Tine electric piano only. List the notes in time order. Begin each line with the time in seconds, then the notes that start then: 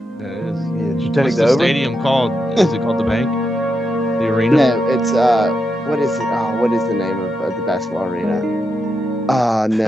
Already playing: G#3 C4
0.42 E3
1.29 G3
1.94 G5
6.20 A#5
8.24 G#3
8.43 D#4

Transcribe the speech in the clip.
That is. Yeah, did you take What's the, the over? stadium called? Is it called the bank? The arena? No, it's uh what is it? Oh, what is the name of, of the basketball arena? Oh no.